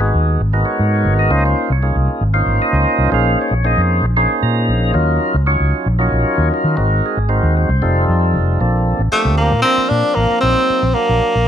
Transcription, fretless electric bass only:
0.00 0.11 G#1 medium
0.14 0.36 D#2 medium
0.40 0.62 G#1 medium
0.79 1.06 G#2 medium
1.05 1.27 G#1 medium
1.30 1.53 C#2 loud
1.70 1.92 C2 loud
1.96 2.07 C2 medium
2.21 2.44 G#1 medium
2.46 2.58 G#1 medium
2.60 muted fretless electric bass stroke soft
2.73 2.85 C#2 medium
2.98 3.10 C2 medium
3.12 3.35 A#1 loud
3.51 3.74 A#1 medium
3.77 4.00 F2 medium
4.02 4.25 A#1 medium
4.43 4.70 A#2 medium
4.69 4.91 A#1 loud
4.95 5.17 D#2 loud
5.34 5.57 C#2 loud
5.60 5.72 C#2 medium
5.86 6.09 A#1 medium
6.12 6.23 A#1 medium
6.38 6.49 D#2 loud
6.64 6.76 D#3 medium
6.78 7.00 G#1 loud
7.17 7.39 G#1 medium
7.43 7.65 D#2 medium
7.69 7.80 C2 loud
7.82 8.04 F1 loud
8.08 8.36 F2 medium
8.34 8.56 F1 medium
8.61 8.94 A#1 medium
8.99 9.10 A1 medium
9.25 9.53 D2 medium
9.51 9.62 A#2 medium
9.78 muted fretless electric bass stroke soft
9.91 10.02 A#2 medium
10.17 10.28 A1 medium
10.43 10.54 A#1 medium
10.70 muted fretless electric bass stroke soft
10.83 10.93 A#1 medium
11.09 11.20 A#1 medium
11.35 11.46 A#1 medium

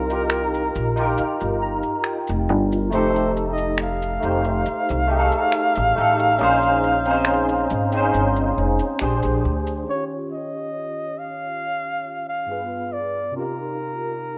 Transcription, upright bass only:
0.00 0.71 C2 loud
0.76 1.14 A#1 medium
1.20 muted upright bass stroke medium
1.42 1.81 G1 medium
2.29 2.49 F1 medium
2.49 2.93 G1 medium
2.93 4.18 F1 loud
4.23 4.62 F1 medium
4.67 muted upright bass stroke medium
4.90 5.29 C2 medium
5.77 5.95 A1 medium
5.98 6.40 A1 medium
6.40 7.66 A#1 loud
7.71 8.10 G#1 medium
8.14 8.53 G1 medium
8.58 8.78 F1 medium
9.02 9.22 A#1 medium
9.25 9.42 A#1 medium
9.45 9.84 D2 medium

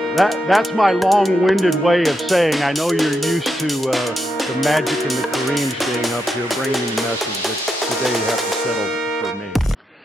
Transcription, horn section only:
0.00 2.03 A#3 medium
0.00 2.03 D#4 medium
0.00 2.03 A#4 medium
2.19 2.27 A#3 medium
2.19 2.27 D#4 medium
2.19 2.27 A#4 medium
3.23 3.29 A#3 medium
3.23 3.29 D#4 medium
3.23 3.29 A#4 medium
4.07 5.44 A#3 loud
4.07 5.44 D#4 medium
4.07 5.44 A#4 loud
5.47 5.55 A#3 medium
5.47 5.55 D#4 medium
5.47 5.55 A#4 medium
5.94 6.02 A#3 medium
5.94 6.02 D#4 medium
5.94 6.02 A#4 medium
6.98 7.04 A#3 medium
6.98 7.04 D#4 medium
6.98 7.04 A#4 loud
7.82 9.19 A#3 loud
7.82 9.19 D#4 loud
7.82 9.19 A#4 loud
9.22 9.30 A#3 loud
9.22 9.30 D#4 medium
9.22 9.30 A#4 loud

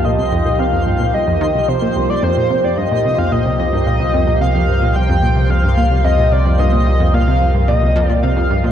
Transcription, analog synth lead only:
0.05 0.61 D#5 loud
0.59 1.16 F5 loud
1.14 1.70 D#5 loud
1.69 2.11 C5 loud
2.10 2.23 D5 loud
2.23 2.66 C5 loud
2.64 2.79 D5 medium
2.78 3.20 D#5 medium
3.19 3.34 F5 loud
3.32 3.59 D#5 loud
3.59 4.37 D#5 loud
4.41 4.97 F5 loud
4.96 5.52 G5 loud
5.50 6.06 F5 loud
6.04 6.34 D#5 loud
6.32 6.59 D5 medium
6.59 7.15 D#5 loud
7.14 7.68 F5 loud
7.68 8.05 D#5 medium
8.05 8.19 D5 medium
8.23 8.71 F5 loud

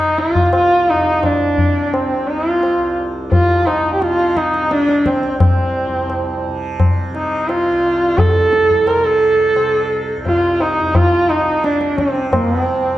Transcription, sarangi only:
0.00 0.20 D#4 medium
0.19 0.53 F4 medium
0.54 0.91 F4 medium
0.89 1.26 D#4 medium
1.25 1.86 D4 medium
1.86 1.95 D4 medium
1.93 2.30 C4 medium
2.28 2.49 D#4 medium
2.49 2.97 F4 medium
3.31 3.68 F4 medium
3.66 3.93 D#4 medium
3.93 4.03 G4 medium
4.01 4.38 F4 medium
4.37 4.73 D#4 medium
4.72 5.08 D4 medium
5.06 5.41 C4 medium
5.42 6.41 C4 medium
7.15 7.50 D#4 medium
7.49 8.20 F4 medium
8.18 8.88 A4 medium
8.87 9.06 A#4 medium
9.04 10.08 A4 medium
10.26 10.62 F4 medium
10.61 10.97 D#4 medium
10.95 11.31 F4 medium
11.29 11.65 D#4 medium
11.64 12.00 D4 medium
11.99 12.32 C4 medium
12.33 12.51 A#3 medium
12.51 12.63 B3 medium
12.63 12.98 C4 medium

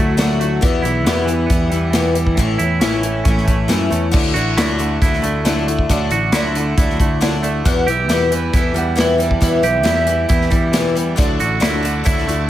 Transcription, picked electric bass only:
0.00 0.58 D2 medium
0.63 0.83 E2 medium
0.84 1.06 B1 medium
1.06 1.46 E2 medium
1.50 1.70 E2 loud
1.72 2.34 E2 medium
2.37 2.58 A1 loud
2.59 2.81 E2 medium
2.81 3.22 A1 medium
3.26 3.46 A1 loud
3.47 3.68 A1 medium
3.69 3.89 F#2 medium
3.91 4.11 E2 medium
4.14 4.34 D2 medium
4.35 4.57 A1 medium
4.57 4.97 D2 loud
5.02 5.22 D2 loud
5.22 5.85 D2 medium
5.90 6.09 D2 loud
6.10 6.32 A1 medium
6.32 6.73 D2 medium
6.78 6.98 D2 medium
7.00 7.61 D2 medium
7.65 7.85 E2 medium
7.87 8.09 B1 medium
8.09 8.49 E2 medium
8.54 8.74 E2 loud
8.74 9.37 E2 medium
9.42 9.62 E2 medium
9.62 9.84 B1 medium
9.84 10.25 E2 medium
10.30 10.50 E2 loud
10.51 11.13 E2 medium
11.18 11.38 D2 medium
11.40 11.62 A1 medium
11.62 12.02 D2 medium
12.06 12.26 D2 loud
12.28 12.49 D2 medium

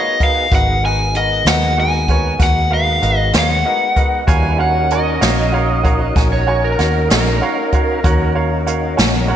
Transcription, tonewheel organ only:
0.00 0.48 B3 medium
0.00 0.48 D#4 medium
0.00 0.47 F#4 medium
0.00 0.48 G#4 medium
0.50 4.23 G#3 medium
0.50 4.24 B3 medium
0.50 4.23 D#4 medium
0.50 4.24 F#4 medium
4.27 4.59 G3 medium
4.27 4.59 D4 medium
4.27 4.59 E4 medium
4.27 4.59 B4 medium
4.59 8.01 C#4 medium
4.59 8.01 D#4 medium
4.59 8.01 F#4 medium
4.59 8.01 A#4 medium
8.03 9.36 C#4 medium
8.03 9.36 D#4 medium
8.03 9.36 F#4 medium
8.03 9.36 A#4 medium

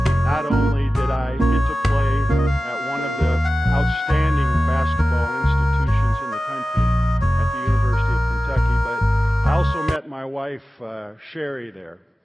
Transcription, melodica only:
0.07 0.48 C#5 loud
0.52 0.72 A#4 medium
0.96 1.16 G#4 medium
1.41 2.32 C#5 loud
2.30 2.38 F5 loud
2.38 2.46 D#5 medium
2.46 3.48 F5 loud
3.45 4.10 F#5 loud
4.09 5.01 C#5 loud
4.99 5.83 A#4 loud
5.88 6.33 C#5 medium
6.32 7.17 D#5 medium
7.21 7.93 C#5 loud
7.92 8.55 A#4 medium
8.56 9.47 A#4 loud
9.45 9.96 C#5 medium

